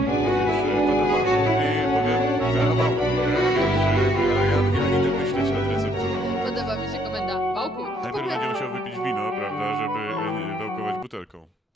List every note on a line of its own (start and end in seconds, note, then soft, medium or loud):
0.07 0.60 G#1 medium
0.07 1.21 B3 medium
0.07 0.27 D4 medium
0.07 2.37 F#4 medium
0.07 0.26 G#4 medium
0.07 0.63 B4 medium
0.07 0.27 D5 medium
0.07 0.62 F#5 medium
0.07 0.63 G#5 medium
0.07 0.27 G#5 medium
0.27 0.47 F#4 medium
0.27 0.47 B4 soft
0.27 0.47 F#5 medium
0.47 0.66 E4 medium
0.47 0.67 G#4 medium
0.47 0.67 D5 medium
0.47 0.67 G#5 medium
0.66 1.18 G#1 medium
0.66 1.04 D4 medium
0.66 1.23 B4 medium
0.66 0.86 B4 medium
0.66 0.87 B4 medium
0.66 1.23 F#5 medium
0.66 0.86 F#5 soft
0.66 1.24 G#5 medium
0.86 1.04 G#4 soft
0.86 1.05 D5 medium
0.86 1.04 G#5 medium
1.05 1.25 G#4 medium
1.05 1.25 B4 soft
1.05 1.25 F#5 medium
1.24 1.76 A1 medium
1.24 2.95 C#4 medium
1.24 1.33 F#4 loud
1.24 1.43 A4 medium
1.24 1.81 C#5 medium
1.24 1.43 C#5 medium
1.24 1.81 F#5 medium
1.24 1.43 A5 medium
1.44 1.53 E4 medium
1.44 1.63 A4 medium
1.44 1.63 C#5 medium
1.44 1.64 F#5 medium
1.62 1.72 D4 medium
1.62 1.82 A4 medium
1.62 1.83 C#5 medium
1.62 1.83 A5 medium
1.82 2.34 A1 medium
1.82 2.02 C#4 medium
1.82 2.02 A4 medium
1.82 2.02 C#5 medium
1.82 2.39 C#5 medium
1.82 2.14 F#5 medium
1.82 2.39 F#5 medium
1.82 2.02 F#5 medium
2.01 2.21 B3 medium
2.01 2.19 A4 medium
2.01 2.20 C#5 medium
2.01 2.21 A5 medium
2.20 2.41 D4 medium
2.20 2.40 A4 medium
2.20 2.40 C#5 medium
2.20 2.41 F#5 medium
2.39 2.91 A#1 medium
2.39 2.49 C#4 medium
2.39 3.55 F#4 medium
2.39 2.58 A#4 medium
2.39 2.49 C#5 medium
2.39 2.58 E5 medium
2.39 2.49 E5 medium
2.39 2.46 F#5 medium
2.39 2.59 A#5 medium
2.58 2.67 D4 medium
2.58 2.67 C#5 medium
2.58 2.79 C#5 medium
2.58 2.67 E5 medium
2.58 2.78 F#5 medium
2.58 2.66 F#5 medium
2.58 2.79 F#5 medium
2.78 2.86 E4 medium
2.78 2.98 A#4 medium
2.78 2.87 C#5 medium
2.78 2.87 E5 medium
2.78 2.98 E5 medium
2.78 2.86 F#5 medium
2.78 2.98 A#5 medium
2.97 3.49 B1 medium
2.97 4.74 B3 medium
2.97 3.36 D4 medium
2.97 3.17 F#4 medium
2.97 3.06 B4 medium
2.97 3.16 D5 medium
2.97 3.07 D5 medium
2.97 3.04 F#5 medium
2.97 3.16 B5 medium
3.17 3.26 B4 medium
3.17 3.37 B4 medium
3.17 3.38 B4 medium
3.17 3.26 D5 medium
3.17 3.37 F#5 medium
3.17 3.24 F#5 medium
3.36 3.57 F#4 medium
3.36 3.57 F#4 loud
3.36 3.46 B4 medium
3.36 3.56 D5 medium
3.36 3.46 D5 medium
3.36 3.44 F#5 medium
3.36 3.56 B5 medium
3.55 4.08 G1 medium
3.55 3.95 E4 medium
3.55 3.65 G4 medium
3.55 3.74 G4 medium
3.55 4.74 G4 medium
3.55 3.74 B4 medium
3.55 3.65 B4 medium
3.55 3.75 E5 medium
3.55 3.62 G5 medium
3.75 3.95 G4 medium
3.75 3.86 G4 medium
3.75 3.85 B4 medium
3.75 3.96 B4 medium
3.75 3.82 G5 medium
3.75 3.96 G5 medium
3.94 4.15 F#4 medium
3.94 4.03 G4 medium
3.94 4.15 G4 medium
3.94 4.03 B4 medium
3.94 4.14 B4 medium
3.94 4.15 E5 medium
3.94 4.02 G5 medium
4.14 4.67 G1 medium
4.14 4.54 F4 medium
4.14 4.23 G4 medium
4.14 4.34 G4 medium
4.14 4.23 B4 medium
4.14 4.33 B4 medium
4.14 4.34 G5 medium
4.14 4.22 G5 medium
4.35 4.44 G4 medium
4.35 4.54 G4 medium
4.35 4.54 B4 medium
4.35 4.44 B4 medium
4.35 4.54 F5 medium
4.35 4.42 G5 medium
4.54 4.74 B3 medium
4.54 4.63 G4 medium
4.54 4.75 G4 medium
4.54 4.63 B4 medium
4.54 4.74 B4 medium
4.54 4.74 G5 medium
4.54 4.60 G5 soft
4.73 5.26 F#1 medium
4.73 5.30 F#2 medium
4.73 5.30 A#3 medium
4.73 5.13 C#4 medium
4.73 4.92 F#4 medium
4.73 5.30 F#4 medium
4.73 4.83 A#4 medium
4.73 4.83 C#5 medium
4.73 4.93 C#5 medium
4.73 4.79 F#5 medium
4.73 4.92 A#5 medium
4.92 5.02 A#4 medium
4.92 5.13 A#4 medium
4.92 5.14 A#4 medium
4.92 5.02 C#5 medium
4.92 5.13 F#5 medium
4.92 4.98 F#5 soft
5.13 5.34 D4 medium
5.13 5.33 F#4 soft
5.13 5.23 A#4 soft
5.13 5.22 C#5 soft
5.13 5.34 C#5 soft
5.13 5.19 F#5 medium
5.13 5.34 A#5 medium
5.33 5.87 G1 medium
5.33 5.93 B3 medium
5.33 5.53 C#4 medium
5.33 5.52 G4 medium
5.33 5.95 G4 medium
5.33 5.42 B4 medium
5.33 5.52 E5 soft
5.33 5.43 E5 soft
5.33 5.39 G5 medium
5.33 5.52 G5 soft
5.52 5.62 B3 medium
5.52 5.63 B4 soft
5.52 5.74 B4 soft
5.52 5.74 E5 soft
5.52 5.63 E5 soft
5.52 5.58 G5 soft
5.52 5.74 G5 soft
5.72 5.82 A3 medium
5.72 5.95 G4 soft
5.72 5.82 B4 soft
5.72 5.84 E5 soft
5.72 5.95 E5 soft
5.72 5.79 G5 soft
5.72 5.95 G5 soft
5.93 6.48 F#1 medium
5.93 6.54 A#3 medium
5.93 6.51 C#4 medium
5.93 6.51 F#4 medium
5.93 6.13 A#4 soft
5.93 6.03 C#5 soft
5.93 6.14 C#5 soft
5.93 5.99 F#5 soft
5.93 6.04 F#5 soft
5.93 6.13 A#5 soft
6.14 6.35 A#4 soft
6.14 6.34 C#5 soft
6.14 6.23 C#5 soft
6.14 6.23 F#5 soft
6.14 6.20 F#5 soft
6.14 6.35 F#5 soft
6.33 6.54 A#4 soft
6.33 6.42 C#5 soft
6.33 6.55 C#5 soft
6.33 6.41 F#5 soft
6.33 6.45 F#5 soft
6.33 6.54 A#5 soft
6.54 7.08 F#1 medium
6.54 6.64 C#4 medium
6.54 6.75 A#4 soft
6.54 6.75 C#5 soft
6.54 6.64 C#5 soft
6.54 6.60 F#5 soft
6.54 6.75 F#5 soft
6.54 6.65 F#5 soft
6.74 6.95 E4 soft
6.74 6.94 A#4 soft
6.74 6.84 C#5 soft
6.74 6.94 C#5 soft
6.74 6.81 F#5 soft
6.74 6.85 F#5 soft
6.74 6.93 A#5 soft
6.94 7.16 D4 soft
6.94 7.15 A#4 soft
6.94 7.04 C#5 soft
6.94 7.15 C#5 soft
6.94 7.15 F#5 soft
6.94 7.01 F#5 soft
6.94 7.05 F#5 soft
7.15 7.53 F#3 medium
7.15 7.53 F#4 medium
7.15 7.52 F#5 soft
7.54 7.74 A3 medium
7.54 7.65 A4 medium
7.54 7.61 A5 medium
7.75 7.85 B3 medium
7.75 7.87 B4 medium
7.75 7.84 B5 soft
7.84 7.91 G3 medium
7.84 7.98 G4 medium
7.84 7.94 G5 soft
7.94 8.05 F#3 soft
7.94 8.16 F#4 medium
7.94 8.14 F#5 soft
8.13 8.25 E3 medium
8.13 8.28 E4 medium
8.13 8.23 E5 soft
8.24 8.34 F#3 medium
8.24 8.35 F#4 medium
8.24 8.33 F#5 medium
8.34 8.54 A3 medium
8.34 8.56 A4 medium
8.34 8.53 A5 medium
8.54 8.69 G3 medium
8.54 8.73 G4 medium
8.54 8.60 G5 medium
8.70 8.90 G3 medium
8.70 8.82 G4 medium
8.70 8.79 G5 medium
8.92 9.30 F#3 medium
8.92 9.33 F#4 medium
8.92 9.30 F#5 medium
9.30 9.50 G3 medium
9.30 9.52 G4 medium
9.30 9.49 G5 medium
9.50 9.98 D3 medium
9.50 9.87 F#4 medium
9.50 9.87 F#5 medium
9.88 9.97 B4 medium
9.88 9.94 B5 medium
10.07 10.56 E3 medium
10.07 10.20 C#5 medium
10.07 10.17 C#6 medium
10.17 10.29 A4 medium
10.17 10.27 A5 medium
10.27 10.47 G4 medium
10.27 10.46 G5 soft
10.47 10.69 G4 medium
10.47 10.66 G5 medium
10.66 11.03 F#3 medium
10.66 11.03 F#4 medium
10.66 11.03 F#5 medium